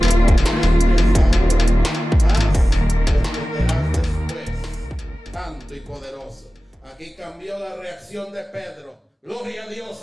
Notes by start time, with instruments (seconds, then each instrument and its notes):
Already playing: detuned saw bass D#1, cello section D#3 A#3 F4
0.03 struck metal
0.05 struck metal
0.08 closed hi-hat, struck metal
0.28 kick, closed hi-hat
0.38 struck metal
0.46 snare, closed hi-hat
0.63 detuned saw bass D#1, struck metal
0.81 closed hi-hat
0.98 detuned saw bass F#1, struck metal
1.15 detuned saw bass D#1, kick, closed hi-hat
1.33 struck metal
1.50 closed hi-hat
1.60 struck metal
1.68 closed hi-hat
1.85 snare, closed hi-hat
1.95 struck metal
2.12 kick
2.20 closed hi-hat
2.29 struck metal
2.35 detuned saw bass G#1, closed hi-hat, struck metal
2.41 struck metal
2.47 detuned saw bass F#1
2.55 detuned saw bass D#1, cello section A#4, kick, closed hi-hat
2.72 struck metal
2.90 closed hi-hat
3.07 kick, closed hi-hat, struck metal
3.24 snare, closed hi-hat
3.34 struck metal
3.59 detuned saw bass A#1
3.69 closed hi-hat, struck metal
3.77 detuned saw bass D#2
3.94 kick, closed hi-hat
4.04 struck metal
4.29 closed hi-hat, struck metal
4.46 detuned saw bass D#1, closed hi-hat
4.64 snare, struck metal
4.74 closed hi-hat
4.81 detuned saw bass C#2
4.91 kick
4.99 closed hi-hat, struck metal
5.26 detuned saw bass F#1, struck metal
5.34 detuned saw bass D#1, kick, closed hi-hat
5.61 struck metal
5.69 closed hi-hat
5.86 kick, closed hi-hat
5.96 struck metal
6.03 snare, closed hi-hat
6.21 detuned saw bass D#1, struck metal
6.38 closed hi-hat
6.56 detuned saw bass F#1, struck metal
6.73 detuned saw bass D#1, kick, closed hi-hat
6.91 closed hi-hat, struck metal
7.08 closed hi-hat
7.18 struck metal
7.25 kick, closed hi-hat
7.29 closed hi-hat
7.32 closed hi-hat
7.43 snare, closed hi-hat
7.53 struck metal
7.60 detuned saw bass C#2, closed hi-hat
7.70 kick
7.78 closed hi-hat
7.88 struck metal
7.95 detuned saw bass F#1, kick